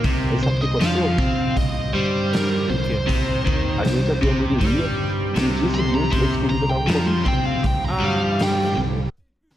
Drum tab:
HH |o-o-o-o-|o-o-o-o-|o-o-o-o-|
SD |--o---o-|--o---o-|--o---o-|
BD |o--oo---|oo-oo---|o--oo---|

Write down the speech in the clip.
Aí sabe o que aconteceu? O quê? A gente abriu a hamburgueria. No dia seguinte, eu descobri que eu tava com Covid. Ah, ferrou.